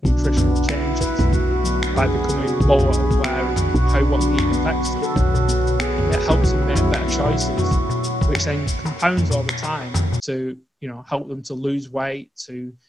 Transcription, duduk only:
X:1
M:4/4
L:1/8
Q:"Swing 16ths" 1/4=94
K:Bdor
V:1 name="Duduk"
D2 E2 F2 G2 | G2 F2 D3 z | F2 G2 F E3 | z8 |]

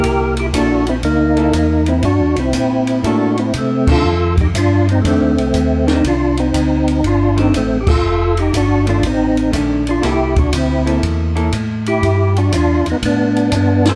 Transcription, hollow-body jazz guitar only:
X:1
M:4/4
L:1/8
Q:"Swing" 1/4=120
K:Cmix
V:1 name="Hollow-body jazz guitar"
[B,E]2 [B,EA] z2 [B,EA] z2 | z4 [B,EA] z2 [_E,A,D] | z4 [_E,A,D] z2 [E,A,D] | z4 z [_E,A,D] z2 |
z3 [_E,A,D] z2 [E,A,D] z | [B,EA] z2 [B,EA]2 [B,EA] z2 | z8 |]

